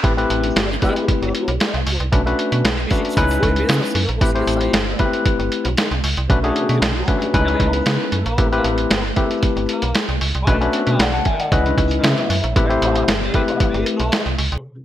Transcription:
0.03 A1 A3 C4 E4 G4 B4, kick, closed hi-hat
0.17 A3 C4 E4 G4 B4, closed hi-hat
0.30 A1, closed hi-hat
0.44 closed hi-hat
0.56 G1, snare, closed hi-hat
0.82 A3 C4 E4 G4 B4, kick, closed hi-hat
0.96 closed hi-hat
1.08 kick, closed hi-hat
1.22 G1, closed hi-hat
1.35 closed hi-hat
1.48 B1, closed hi-hat
1.60 snare, closed hi-hat
1.74 C2, closed hi-hat
1.86 C#2, open hi-hat
2.00 C2, closed hi-hat
2.12 B1 A3 C#4 D4 F#4 B4, kick, closed hi-hat
2.26 A3 C#4 D4 F#4 B4, closed hi-hat
2.39 closed hi-hat
2.52 B2, closed hi-hat
2.64 B1, snare, closed hi-hat
2.90 A3 C#4 D4 F#4 B4, kick, closed hi-hat
3.05 closed hi-hat
3.17 C#2 G#3 C#4 D#4 E4 B4, kick, closed hi-hat
3.31 closed hi-hat
3.43 C#2, kick, closed hi-hat
3.56 closed hi-hat
3.69 C#3, snare, closed hi-hat
3.83 closed hi-hat
3.95 F#2, open hi-hat
4.09 A#1, closed hi-hat
4.21 A1 A3 C4 E4 G4 B4, kick, closed hi-hat
4.35 A3 C4 E4 G4 C5, closed hi-hat
4.47 A1, closed hi-hat
4.61 closed hi-hat
4.73 G1, snare, closed hi-hat
4.99 A3 B3 E4 G4 B4, kick, closed hi-hat
5.05 C4
5.13 closed hi-hat
5.26 kick, closed hi-hat
5.39 G1, closed hi-hat
5.52 closed hi-hat
5.65 B1, closed hi-hat
5.77 snare, closed hi-hat
5.91 C2, closed hi-hat
6.04 C#2, open hi-hat
6.17 C2, closed hi-hat
6.29 B1 A3 C#4 D4 F#4 B4, kick, closed hi-hat
6.43 A3 C#4 D4 F#4 G#4, closed hi-hat
6.56 closed hi-hat
6.69 B2, closed hi-hat
6.81 B1, snare, closed hi-hat
7.08 A3 C#4 D4 F#4 B4, kick, closed hi-hat
7.22 closed hi-hat
7.33 C#2 G#3 C#4 D#4 E4 B4, kick, closed hi-hat
7.48 closed hi-hat
7.60 C#2, kick, closed hi-hat
7.73 closed hi-hat
7.86 C#3, snare, closed hi-hat
8.12 F#2, closed hi-hat
8.26 A#1, closed hi-hat
8.38 A1 A3 C4 E4 G4 B4, kick, closed hi-hat
8.52 A3 C4 E4 G4 B4, closed hi-hat
8.64 A1, closed hi-hat
8.78 closed hi-hat
8.91 G1, snare, closed hi-hat
9.16 A3 C4 E4 G4 B4, kick, closed hi-hat
9.31 closed hi-hat
9.43 kick, closed hi-hat
9.56 G1, closed hi-hat
9.69 closed hi-hat
9.82 B1, closed hi-hat
9.95 snare, closed hi-hat
10.09 C2, closed hi-hat
10.21 C#2, open hi-hat
10.35 C2, closed hi-hat
10.47 B1 A3 C#4 D4 F#4 B4, kick, closed hi-hat
10.61 A3 C#4 D4 F#4 B4, closed hi-hat
10.73 closed hi-hat
10.87 B2, closed hi-hat
10.99 B1 D5 F#5, snare, closed hi-hat
11.13 F#5 A5
11.25 E5 G#5, kick, closed hi-hat
11.40 D5 F#5, closed hi-hat
11.51 C#2 G#3 C#4 E4 B4 D#5, kick, closed hi-hat
11.66 closed hi-hat
11.78 C#2, kick, closed hi-hat
11.91 closed hi-hat
12.04 C#3 E5, snare, closed hi-hat
12.18 closed hi-hat
12.30 F#2, open hi-hat
12.44 A#1, closed hi-hat
12.56 A1 A3 C4 E4 G4 B4, kick, closed hi-hat
12.69 A3 C4 E4 G4 C5, closed hi-hat
12.82 A1, closed hi-hat
12.96 closed hi-hat
13.08 G1, snare, closed hi-hat
13.34 A3 C4 E4 G4 B4, kick, closed hi-hat
13.48 closed hi-hat
13.60 kick, closed hi-hat
13.74 G1, closed hi-hat
13.86 closed hi-hat
14.00 B1, closed hi-hat
14.12 snare, closed hi-hat
14.26 C2, closed hi-hat
14.38 C#2, open hi-hat
14.52 C2, closed hi-hat

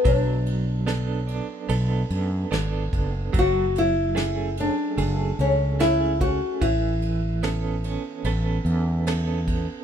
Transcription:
Already playing: B3 D4 A4
0.05 B1 F#3 D4, kick, ride
0.46 ride
0.86 B3 D4 A4, snare, ride
1.08 C#4
1.27 D4, ride
1.69 B1 B3 D4 A4, ride
2.10 F#2, ride
2.51 G#1 B3 D4 A4, snare, ride
2.93 F#1, kick, ride
3.33 F#1 F#3, kick, ride
3.39 F#4
3.76 E4, ride
4.15 A3 C#4 G#4, snare, ride
4.57 D4, ride
4.98 F#1 A3 G#4, ride
5.39 C#2 C#4, ride
5.80 A3 C#4 E4 G#4, snare, ride
6.21 F#4, kick, ride
6.61 A1 E3 E4, kick, ride
7.02 ride
7.43 B3 C#4 A4, snare, ride
7.84 C#4, ride
8.24 A1 B3 C#4 A4, ride
8.65 E2, ride
9.07 B3 C#4 A4, snare, ride
9.47 kick, ride

